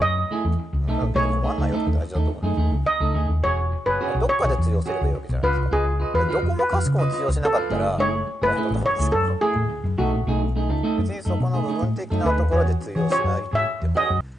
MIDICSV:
0, 0, Header, 1, 5, 480
1, 0, Start_track
1, 0, Tempo, 569260
1, 976, Time_signature, 4, 2, 24, 8
1, 11980, End_track
2, 0, Start_track
2, 0, Title_t, "Steel pan"
2, 0, Program_c, 0, 114
2, 15, Note_on_c, 0, 75, 106
2, 977, Note_on_c, 0, 73, 98
2, 1005, Note_off_c, 0, 75, 0
2, 2416, Note_on_c, 0, 75, 91
2, 2460, Note_off_c, 0, 73, 0
2, 2898, Note_on_c, 0, 73, 87
2, 2911, Note_off_c, 0, 75, 0
2, 3256, Note_on_c, 0, 71, 78
2, 3268, Note_off_c, 0, 73, 0
2, 3619, Note_on_c, 0, 73, 88
2, 3627, Note_off_c, 0, 71, 0
2, 4584, Note_on_c, 0, 71, 80
2, 4607, Note_off_c, 0, 73, 0
2, 4828, Note_off_c, 0, 71, 0
2, 4830, Note_on_c, 0, 68, 84
2, 5185, Note_on_c, 0, 71, 78
2, 5194, Note_off_c, 0, 68, 0
2, 5548, Note_off_c, 0, 71, 0
2, 5558, Note_on_c, 0, 71, 80
2, 5994, Note_off_c, 0, 71, 0
2, 6283, Note_on_c, 0, 69, 95
2, 6747, Note_on_c, 0, 73, 101
2, 6764, Note_off_c, 0, 69, 0
2, 7110, Note_on_c, 0, 71, 86
2, 7112, Note_off_c, 0, 73, 0
2, 7438, Note_off_c, 0, 71, 0
2, 7468, Note_on_c, 0, 73, 102
2, 7691, Note_on_c, 0, 69, 101
2, 7709, Note_off_c, 0, 73, 0
2, 7937, Note_on_c, 0, 68, 90
2, 7941, Note_off_c, 0, 69, 0
2, 8383, Note_off_c, 0, 68, 0
2, 8418, Note_on_c, 0, 66, 66
2, 10301, Note_off_c, 0, 66, 0
2, 10339, Note_on_c, 0, 71, 74
2, 11062, Note_on_c, 0, 73, 101
2, 11076, Note_off_c, 0, 71, 0
2, 11427, Note_off_c, 0, 73, 0
2, 11427, Note_on_c, 0, 76, 102
2, 11779, Note_on_c, 0, 75, 100
2, 11789, Note_off_c, 0, 76, 0
2, 11980, Note_off_c, 0, 75, 0
2, 11980, End_track
3, 0, Start_track
3, 0, Title_t, "Clean electric guitar"
3, 0, Program_c, 1, 27
3, 261, Note_on_c, 1, 57, 70
3, 268, Note_on_c, 1, 64, 90
3, 273, Note_on_c, 1, 68, 86
3, 368, Note_off_c, 1, 68, 0
3, 381, Note_off_c, 1, 64, 0
3, 435, Note_off_c, 1, 57, 0
3, 742, Note_on_c, 1, 57, 86
3, 749, Note_on_c, 1, 63, 81
3, 756, Note_on_c, 1, 69, 93
3, 862, Note_off_c, 1, 69, 0
3, 863, Note_off_c, 1, 63, 0
3, 916, Note_off_c, 1, 57, 0
3, 967, Note_on_c, 1, 57, 82
3, 975, Note_on_c, 1, 63, 78
3, 980, Note_on_c, 1, 68, 84
3, 1081, Note_off_c, 1, 68, 0
3, 1088, Note_off_c, 1, 63, 0
3, 1148, Note_off_c, 1, 57, 0
3, 1212, Note_on_c, 1, 57, 58
3, 1217, Note_on_c, 1, 63, 71
3, 1227, Note_on_c, 1, 68, 61
3, 1325, Note_off_c, 1, 63, 0
3, 1327, Note_off_c, 1, 68, 0
3, 1330, Note_on_c, 1, 69, 54
3, 1334, Note_off_c, 1, 57, 0
3, 1335, Note_on_c, 1, 63, 53
3, 1345, Note_on_c, 1, 57, 50
3, 1444, Note_off_c, 1, 57, 0
3, 1452, Note_off_c, 1, 63, 0
3, 1454, Note_on_c, 1, 57, 84
3, 1456, Note_off_c, 1, 69, 0
3, 1462, Note_on_c, 1, 63, 94
3, 1466, Note_on_c, 1, 69, 94
3, 1573, Note_off_c, 1, 69, 0
3, 1577, Note_off_c, 1, 63, 0
3, 1632, Note_off_c, 1, 57, 0
3, 1813, Note_on_c, 1, 69, 63
3, 1820, Note_on_c, 1, 63, 54
3, 1826, Note_on_c, 1, 57, 48
3, 1926, Note_off_c, 1, 57, 0
3, 1932, Note_off_c, 1, 63, 0
3, 1943, Note_off_c, 1, 69, 0
3, 2047, Note_on_c, 1, 68, 70
3, 2056, Note_on_c, 1, 63, 71
3, 2060, Note_on_c, 1, 57, 66
3, 2160, Note_off_c, 1, 57, 0
3, 2166, Note_off_c, 1, 63, 0
3, 2170, Note_on_c, 1, 57, 64
3, 2177, Note_off_c, 1, 68, 0
3, 2177, Note_on_c, 1, 63, 58
3, 2187, Note_on_c, 1, 68, 65
3, 2282, Note_off_c, 1, 68, 0
3, 2290, Note_off_c, 1, 63, 0
3, 2312, Note_off_c, 1, 57, 0
3, 2533, Note_on_c, 1, 69, 68
3, 2539, Note_on_c, 1, 63, 64
3, 2544, Note_on_c, 1, 57, 68
3, 2643, Note_off_c, 1, 57, 0
3, 2649, Note_off_c, 1, 63, 0
3, 2653, Note_on_c, 1, 57, 60
3, 2659, Note_on_c, 1, 63, 61
3, 2663, Note_off_c, 1, 69, 0
3, 2666, Note_on_c, 1, 68, 69
3, 2760, Note_off_c, 1, 68, 0
3, 2772, Note_off_c, 1, 63, 0
3, 2793, Note_off_c, 1, 57, 0
3, 2899, Note_on_c, 1, 66, 60
3, 2906, Note_on_c, 1, 68, 73
3, 2909, Note_on_c, 1, 73, 78
3, 3004, Note_off_c, 1, 73, 0
3, 3015, Note_off_c, 1, 68, 0
3, 3075, Note_off_c, 1, 66, 0
3, 3254, Note_on_c, 1, 73, 59
3, 3261, Note_on_c, 1, 68, 50
3, 3268, Note_on_c, 1, 66, 50
3, 3369, Note_off_c, 1, 66, 0
3, 3372, Note_off_c, 1, 68, 0
3, 3379, Note_off_c, 1, 73, 0
3, 3379, Note_on_c, 1, 66, 86
3, 3382, Note_on_c, 1, 68, 92
3, 3389, Note_on_c, 1, 73, 99
3, 3498, Note_off_c, 1, 73, 0
3, 3505, Note_off_c, 1, 68, 0
3, 3555, Note_off_c, 1, 66, 0
3, 3737, Note_on_c, 1, 73, 54
3, 3742, Note_on_c, 1, 68, 61
3, 3747, Note_on_c, 1, 66, 49
3, 3844, Note_off_c, 1, 66, 0
3, 3851, Note_off_c, 1, 68, 0
3, 3856, Note_off_c, 1, 73, 0
3, 4096, Note_on_c, 1, 66, 85
3, 4102, Note_on_c, 1, 68, 78
3, 4109, Note_on_c, 1, 73, 85
3, 4218, Note_off_c, 1, 73, 0
3, 4222, Note_off_c, 1, 68, 0
3, 4273, Note_off_c, 1, 66, 0
3, 4578, Note_on_c, 1, 65, 80
3, 4587, Note_on_c, 1, 71, 82
3, 4592, Note_on_c, 1, 77, 92
3, 4697, Note_off_c, 1, 77, 0
3, 4700, Note_off_c, 1, 71, 0
3, 4754, Note_off_c, 1, 65, 0
3, 4817, Note_on_c, 1, 65, 60
3, 4826, Note_on_c, 1, 71, 73
3, 4833, Note_on_c, 1, 75, 85
3, 4932, Note_off_c, 1, 75, 0
3, 4941, Note_off_c, 1, 71, 0
3, 4994, Note_off_c, 1, 65, 0
3, 5056, Note_on_c, 1, 65, 60
3, 5065, Note_on_c, 1, 71, 58
3, 5073, Note_on_c, 1, 75, 62
3, 5176, Note_off_c, 1, 71, 0
3, 5177, Note_off_c, 1, 75, 0
3, 5180, Note_on_c, 1, 77, 57
3, 5183, Note_off_c, 1, 65, 0
3, 5186, Note_on_c, 1, 71, 57
3, 5194, Note_on_c, 1, 65, 53
3, 5290, Note_off_c, 1, 65, 0
3, 5298, Note_off_c, 1, 71, 0
3, 5301, Note_on_c, 1, 65, 75
3, 5306, Note_off_c, 1, 77, 0
3, 5308, Note_on_c, 1, 71, 83
3, 5316, Note_on_c, 1, 77, 81
3, 5413, Note_off_c, 1, 77, 0
3, 5419, Note_off_c, 1, 71, 0
3, 5476, Note_off_c, 1, 65, 0
3, 5654, Note_on_c, 1, 77, 61
3, 5660, Note_on_c, 1, 71, 64
3, 5668, Note_on_c, 1, 65, 51
3, 5767, Note_off_c, 1, 65, 0
3, 5773, Note_off_c, 1, 71, 0
3, 5782, Note_off_c, 1, 77, 0
3, 5890, Note_on_c, 1, 75, 72
3, 5894, Note_on_c, 1, 71, 68
3, 5902, Note_on_c, 1, 65, 59
3, 5995, Note_off_c, 1, 65, 0
3, 6003, Note_off_c, 1, 71, 0
3, 6006, Note_on_c, 1, 65, 62
3, 6008, Note_off_c, 1, 75, 0
3, 6013, Note_on_c, 1, 71, 63
3, 6019, Note_on_c, 1, 75, 62
3, 6128, Note_off_c, 1, 75, 0
3, 6136, Note_off_c, 1, 71, 0
3, 6150, Note_off_c, 1, 65, 0
3, 6370, Note_on_c, 1, 77, 84
3, 6378, Note_on_c, 1, 71, 79
3, 6388, Note_on_c, 1, 65, 65
3, 6491, Note_on_c, 1, 57, 64
3, 6493, Note_off_c, 1, 65, 0
3, 6497, Note_on_c, 1, 64, 67
3, 6499, Note_off_c, 1, 71, 0
3, 6503, Note_on_c, 1, 68, 81
3, 6550, Note_off_c, 1, 77, 0
3, 6604, Note_off_c, 1, 68, 0
3, 6614, Note_off_c, 1, 64, 0
3, 6633, Note_off_c, 1, 57, 0
3, 6730, Note_on_c, 1, 57, 84
3, 6735, Note_on_c, 1, 64, 79
3, 6741, Note_on_c, 1, 68, 78
3, 6846, Note_off_c, 1, 68, 0
3, 6857, Note_off_c, 1, 64, 0
3, 6910, Note_off_c, 1, 57, 0
3, 7096, Note_on_c, 1, 68, 65
3, 7104, Note_on_c, 1, 64, 59
3, 7109, Note_on_c, 1, 57, 55
3, 7212, Note_off_c, 1, 57, 0
3, 7219, Note_off_c, 1, 64, 0
3, 7223, Note_on_c, 1, 57, 74
3, 7225, Note_off_c, 1, 68, 0
3, 7229, Note_on_c, 1, 64, 82
3, 7235, Note_on_c, 1, 68, 79
3, 7339, Note_off_c, 1, 68, 0
3, 7349, Note_off_c, 1, 64, 0
3, 7396, Note_off_c, 1, 57, 0
3, 7574, Note_on_c, 1, 68, 60
3, 7582, Note_on_c, 1, 64, 51
3, 7586, Note_on_c, 1, 57, 50
3, 7688, Note_off_c, 1, 57, 0
3, 7694, Note_off_c, 1, 64, 0
3, 7696, Note_off_c, 1, 68, 0
3, 7944, Note_on_c, 1, 57, 80
3, 7949, Note_on_c, 1, 64, 90
3, 7955, Note_on_c, 1, 68, 92
3, 8048, Note_off_c, 1, 68, 0
3, 8057, Note_off_c, 1, 64, 0
3, 8117, Note_off_c, 1, 57, 0
3, 8415, Note_on_c, 1, 57, 87
3, 8424, Note_on_c, 1, 63, 80
3, 8432, Note_on_c, 1, 69, 88
3, 8540, Note_off_c, 1, 69, 0
3, 8543, Note_off_c, 1, 63, 0
3, 8592, Note_off_c, 1, 57, 0
3, 8665, Note_on_c, 1, 57, 84
3, 8672, Note_on_c, 1, 63, 84
3, 8675, Note_on_c, 1, 68, 90
3, 8779, Note_off_c, 1, 68, 0
3, 8790, Note_off_c, 1, 63, 0
3, 8837, Note_off_c, 1, 57, 0
3, 8901, Note_on_c, 1, 57, 60
3, 8908, Note_on_c, 1, 63, 71
3, 8912, Note_on_c, 1, 68, 69
3, 9012, Note_off_c, 1, 63, 0
3, 9013, Note_off_c, 1, 68, 0
3, 9016, Note_on_c, 1, 69, 58
3, 9018, Note_off_c, 1, 57, 0
3, 9022, Note_on_c, 1, 63, 51
3, 9028, Note_on_c, 1, 57, 51
3, 9125, Note_off_c, 1, 57, 0
3, 9131, Note_off_c, 1, 63, 0
3, 9135, Note_on_c, 1, 57, 95
3, 9137, Note_off_c, 1, 69, 0
3, 9141, Note_on_c, 1, 63, 91
3, 9147, Note_on_c, 1, 69, 88
3, 9255, Note_off_c, 1, 69, 0
3, 9262, Note_off_c, 1, 63, 0
3, 9311, Note_off_c, 1, 57, 0
3, 9486, Note_on_c, 1, 69, 60
3, 9493, Note_on_c, 1, 63, 53
3, 9500, Note_on_c, 1, 57, 48
3, 9598, Note_off_c, 1, 57, 0
3, 9606, Note_off_c, 1, 63, 0
3, 9616, Note_off_c, 1, 69, 0
3, 9727, Note_on_c, 1, 68, 77
3, 9734, Note_on_c, 1, 63, 66
3, 9744, Note_on_c, 1, 57, 60
3, 9841, Note_off_c, 1, 57, 0
3, 9851, Note_on_c, 1, 57, 58
3, 9852, Note_off_c, 1, 63, 0
3, 9853, Note_off_c, 1, 68, 0
3, 9862, Note_on_c, 1, 63, 63
3, 9863, Note_on_c, 1, 68, 61
3, 9959, Note_off_c, 1, 68, 0
3, 9965, Note_off_c, 1, 63, 0
3, 9991, Note_off_c, 1, 57, 0
3, 10206, Note_on_c, 1, 69, 79
3, 10216, Note_on_c, 1, 63, 70
3, 10221, Note_on_c, 1, 57, 65
3, 10306, Note_off_c, 1, 57, 0
3, 10315, Note_off_c, 1, 63, 0
3, 10316, Note_on_c, 1, 57, 68
3, 10325, Note_on_c, 1, 63, 68
3, 10331, Note_off_c, 1, 69, 0
3, 10335, Note_on_c, 1, 68, 68
3, 10424, Note_off_c, 1, 68, 0
3, 10434, Note_off_c, 1, 63, 0
3, 10463, Note_off_c, 1, 57, 0
3, 10551, Note_on_c, 1, 66, 68
3, 10559, Note_on_c, 1, 68, 63
3, 10562, Note_on_c, 1, 73, 81
3, 10670, Note_off_c, 1, 73, 0
3, 10678, Note_off_c, 1, 68, 0
3, 10739, Note_off_c, 1, 66, 0
3, 10921, Note_on_c, 1, 73, 66
3, 10930, Note_on_c, 1, 68, 54
3, 10939, Note_on_c, 1, 66, 43
3, 11038, Note_off_c, 1, 66, 0
3, 11043, Note_off_c, 1, 68, 0
3, 11047, Note_off_c, 1, 73, 0
3, 11048, Note_on_c, 1, 66, 76
3, 11054, Note_on_c, 1, 68, 86
3, 11057, Note_on_c, 1, 73, 82
3, 11148, Note_off_c, 1, 73, 0
3, 11158, Note_off_c, 1, 68, 0
3, 11227, Note_off_c, 1, 66, 0
3, 11396, Note_on_c, 1, 73, 58
3, 11406, Note_on_c, 1, 68, 56
3, 11412, Note_on_c, 1, 66, 52
3, 11512, Note_off_c, 1, 66, 0
3, 11519, Note_off_c, 1, 68, 0
3, 11524, Note_off_c, 1, 73, 0
3, 11765, Note_on_c, 1, 66, 74
3, 11771, Note_on_c, 1, 68, 86
3, 11777, Note_on_c, 1, 73, 87
3, 11877, Note_off_c, 1, 73, 0
3, 11883, Note_off_c, 1, 68, 0
3, 11944, Note_off_c, 1, 66, 0
3, 11980, End_track
4, 0, Start_track
4, 0, Title_t, "Fingered electric bass"
4, 0, Program_c, 2, 33
4, 16, Note_on_c, 2, 42, 88
4, 189, Note_off_c, 2, 42, 0
4, 377, Note_on_c, 2, 40, 83
4, 463, Note_off_c, 2, 40, 0
4, 614, Note_on_c, 2, 37, 86
4, 738, Note_off_c, 2, 37, 0
4, 738, Note_on_c, 2, 35, 87
4, 824, Note_off_c, 2, 35, 0
4, 853, Note_on_c, 2, 34, 83
4, 941, Note_off_c, 2, 34, 0
4, 966, Note_on_c, 2, 35, 105
4, 1230, Note_off_c, 2, 35, 0
4, 1331, Note_on_c, 2, 37, 71
4, 1419, Note_off_c, 2, 37, 0
4, 1574, Note_on_c, 2, 39, 82
4, 1662, Note_off_c, 2, 39, 0
4, 1813, Note_on_c, 2, 39, 95
4, 1901, Note_off_c, 2, 39, 0
4, 2045, Note_on_c, 2, 42, 70
4, 2136, Note_off_c, 2, 42, 0
4, 2168, Note_on_c, 2, 39, 85
4, 2258, Note_off_c, 2, 39, 0
4, 2289, Note_on_c, 2, 37, 82
4, 2378, Note_off_c, 2, 37, 0
4, 2531, Note_on_c, 2, 37, 88
4, 2620, Note_off_c, 2, 37, 0
4, 2652, Note_on_c, 2, 38, 101
4, 2740, Note_off_c, 2, 38, 0
4, 2774, Note_on_c, 2, 39, 77
4, 2862, Note_off_c, 2, 39, 0
4, 2889, Note_on_c, 2, 28, 95
4, 3152, Note_off_c, 2, 28, 0
4, 3258, Note_on_c, 2, 30, 67
4, 3344, Note_off_c, 2, 30, 0
4, 3496, Note_on_c, 2, 35, 82
4, 3583, Note_off_c, 2, 35, 0
4, 3741, Note_on_c, 2, 35, 98
4, 3826, Note_off_c, 2, 35, 0
4, 3865, Note_on_c, 2, 40, 92
4, 4036, Note_off_c, 2, 40, 0
4, 4227, Note_on_c, 2, 37, 97
4, 4310, Note_off_c, 2, 37, 0
4, 4461, Note_on_c, 2, 35, 79
4, 4547, Note_off_c, 2, 35, 0
4, 4579, Note_on_c, 2, 37, 94
4, 4704, Note_off_c, 2, 37, 0
4, 4704, Note_on_c, 2, 36, 68
4, 4788, Note_off_c, 2, 36, 0
4, 4821, Note_on_c, 2, 37, 102
4, 5079, Note_off_c, 2, 37, 0
4, 5178, Note_on_c, 2, 40, 86
4, 5264, Note_off_c, 2, 40, 0
4, 5419, Note_on_c, 2, 41, 81
4, 5505, Note_off_c, 2, 41, 0
4, 5672, Note_on_c, 2, 41, 84
4, 5753, Note_off_c, 2, 41, 0
4, 5784, Note_on_c, 2, 49, 83
4, 5955, Note_off_c, 2, 49, 0
4, 6141, Note_on_c, 2, 37, 94
4, 6226, Note_off_c, 2, 37, 0
4, 6500, Note_on_c, 2, 30, 94
4, 6932, Note_off_c, 2, 30, 0
4, 7098, Note_on_c, 2, 30, 77
4, 7184, Note_off_c, 2, 30, 0
4, 7340, Note_on_c, 2, 33, 92
4, 7426, Note_off_c, 2, 33, 0
4, 7581, Note_on_c, 2, 37, 99
4, 7666, Note_off_c, 2, 37, 0
4, 7704, Note_on_c, 2, 42, 88
4, 7875, Note_off_c, 2, 42, 0
4, 8057, Note_on_c, 2, 45, 88
4, 8143, Note_off_c, 2, 45, 0
4, 8295, Note_on_c, 2, 42, 84
4, 8382, Note_off_c, 2, 42, 0
4, 8419, Note_on_c, 2, 35, 100
4, 8538, Note_off_c, 2, 35, 0
4, 8538, Note_on_c, 2, 34, 82
4, 8624, Note_off_c, 2, 34, 0
4, 8659, Note_on_c, 2, 35, 104
4, 9020, Note_off_c, 2, 35, 0
4, 9020, Note_on_c, 2, 37, 74
4, 9104, Note_off_c, 2, 37, 0
4, 9260, Note_on_c, 2, 42, 74
4, 9345, Note_off_c, 2, 42, 0
4, 9496, Note_on_c, 2, 42, 85
4, 9582, Note_off_c, 2, 42, 0
4, 9611, Note_on_c, 2, 47, 85
4, 9785, Note_off_c, 2, 47, 0
4, 9968, Note_on_c, 2, 45, 94
4, 10057, Note_off_c, 2, 45, 0
4, 10212, Note_on_c, 2, 42, 86
4, 10299, Note_off_c, 2, 42, 0
4, 10326, Note_on_c, 2, 38, 86
4, 10446, Note_off_c, 2, 38, 0
4, 10446, Note_on_c, 2, 39, 81
4, 10535, Note_off_c, 2, 39, 0
4, 10563, Note_on_c, 2, 40, 94
4, 10740, Note_off_c, 2, 40, 0
4, 10924, Note_on_c, 2, 52, 78
4, 11014, Note_off_c, 2, 52, 0
4, 11165, Note_on_c, 2, 42, 79
4, 11254, Note_off_c, 2, 42, 0
4, 11407, Note_on_c, 2, 44, 86
4, 11495, Note_off_c, 2, 44, 0
4, 11652, Note_on_c, 2, 40, 74
4, 11738, Note_off_c, 2, 40, 0
4, 11891, Note_on_c, 2, 42, 93
4, 11977, Note_off_c, 2, 42, 0
4, 11980, End_track
5, 0, Start_track
5, 0, Title_t, "Muted clean electric guitar strokes"
5, 17, Note_on_c, 9, 29, 34
5, 102, Note_off_c, 9, 29, 0
5, 145, Note_on_c, 9, 29, 34
5, 230, Note_off_c, 9, 29, 0
5, 378, Note_on_c, 9, 29, 50
5, 463, Note_off_c, 9, 29, 0
5, 496, Note_on_c, 9, 29, 38
5, 581, Note_off_c, 9, 29, 0
5, 619, Note_on_c, 9, 29, 52
5, 703, Note_off_c, 9, 29, 0
5, 866, Note_on_c, 9, 29, 46
5, 950, Note_off_c, 9, 29, 0
5, 1091, Note_on_c, 9, 29, 46
5, 1175, Note_off_c, 9, 29, 0
5, 1577, Note_on_c, 9, 29, 44
5, 1661, Note_off_c, 9, 29, 0
5, 1694, Note_on_c, 9, 29, 42
5, 1778, Note_off_c, 9, 29, 0
5, 1936, Note_on_c, 9, 29, 38
5, 2021, Note_off_c, 9, 29, 0
5, 2292, Note_on_c, 9, 29, 44
5, 2376, Note_off_c, 9, 29, 0
5, 2408, Note_on_c, 9, 29, 36
5, 2492, Note_off_c, 9, 29, 0
5, 2771, Note_on_c, 9, 29, 51
5, 2855, Note_off_c, 9, 29, 0
5, 3014, Note_on_c, 9, 29, 47
5, 3098, Note_off_c, 9, 29, 0
5, 3139, Note_on_c, 9, 29, 40
5, 3223, Note_off_c, 9, 29, 0
5, 3508, Note_on_c, 9, 29, 46
5, 3592, Note_off_c, 9, 29, 0
5, 3622, Note_on_c, 9, 29, 44
5, 3706, Note_off_c, 9, 29, 0
5, 3855, Note_on_c, 9, 29, 31
5, 3939, Note_off_c, 9, 29, 0
5, 3988, Note_on_c, 9, 29, 48
5, 4072, Note_off_c, 9, 29, 0
5, 4229, Note_on_c, 9, 29, 37
5, 4313, Note_off_c, 9, 29, 0
5, 4340, Note_on_c, 9, 29, 35
5, 4424, Note_off_c, 9, 29, 0
5, 4465, Note_on_c, 9, 29, 40
5, 4549, Note_off_c, 9, 29, 0
5, 4700, Note_on_c, 9, 29, 50
5, 4784, Note_off_c, 9, 29, 0
5, 4942, Note_on_c, 9, 29, 48
5, 5026, Note_off_c, 9, 29, 0
5, 5416, Note_on_c, 9, 29, 48
5, 5500, Note_off_c, 9, 29, 0
5, 5538, Note_on_c, 9, 29, 43
5, 5623, Note_off_c, 9, 29, 0
5, 5777, Note_on_c, 9, 29, 37
5, 5861, Note_off_c, 9, 29, 0
5, 6138, Note_on_c, 9, 29, 43
5, 6222, Note_off_c, 9, 29, 0
5, 6255, Note_on_c, 9, 29, 37
5, 6339, Note_off_c, 9, 29, 0
5, 6614, Note_on_c, 9, 29, 42
5, 6699, Note_off_c, 9, 29, 0
5, 6856, Note_on_c, 9, 29, 35
5, 6940, Note_off_c, 9, 29, 0
5, 6973, Note_on_c, 9, 29, 37
5, 7057, Note_off_c, 9, 29, 0
5, 7350, Note_on_c, 9, 29, 40
5, 7434, Note_off_c, 9, 29, 0
5, 7465, Note_on_c, 9, 29, 36
5, 7549, Note_off_c, 9, 29, 0
5, 7699, Note_on_c, 9, 29, 43
5, 7783, Note_off_c, 9, 29, 0
5, 7815, Note_on_c, 9, 29, 39
5, 7900, Note_off_c, 9, 29, 0
5, 8058, Note_on_c, 9, 29, 41
5, 8143, Note_off_c, 9, 29, 0
5, 8178, Note_on_c, 9, 29, 40
5, 8262, Note_off_c, 9, 29, 0
5, 8303, Note_on_c, 9, 29, 37
5, 8388, Note_off_c, 9, 29, 0
5, 8544, Note_on_c, 9, 29, 43
5, 8628, Note_off_c, 9, 29, 0
5, 8789, Note_on_c, 9, 29, 43
5, 8874, Note_off_c, 9, 29, 0
5, 9259, Note_on_c, 9, 29, 48
5, 9343, Note_off_c, 9, 29, 0
5, 9374, Note_on_c, 9, 29, 36
5, 9458, Note_off_c, 9, 29, 0
5, 9608, Note_on_c, 9, 29, 31
5, 9692, Note_off_c, 9, 29, 0
5, 9970, Note_on_c, 9, 29, 45
5, 10054, Note_off_c, 9, 29, 0
5, 10086, Note_on_c, 9, 29, 39
5, 10170, Note_off_c, 9, 29, 0
5, 10434, Note_on_c, 9, 29, 51
5, 10518, Note_off_c, 9, 29, 0
5, 10680, Note_on_c, 9, 29, 39
5, 10764, Note_off_c, 9, 29, 0
5, 10802, Note_on_c, 9, 29, 43
5, 10887, Note_off_c, 9, 29, 0
5, 11159, Note_on_c, 9, 29, 52
5, 11243, Note_off_c, 9, 29, 0
5, 11283, Note_on_c, 9, 29, 35
5, 11368, Note_off_c, 9, 29, 0
5, 11523, Note_on_c, 9, 29, 38
5, 11607, Note_off_c, 9, 29, 0
5, 11639, Note_on_c, 9, 29, 39
5, 11723, Note_off_c, 9, 29, 0
5, 11887, Note_on_c, 9, 29, 35
5, 11971, Note_off_c, 9, 29, 0
5, 11980, End_track
0, 0, End_of_file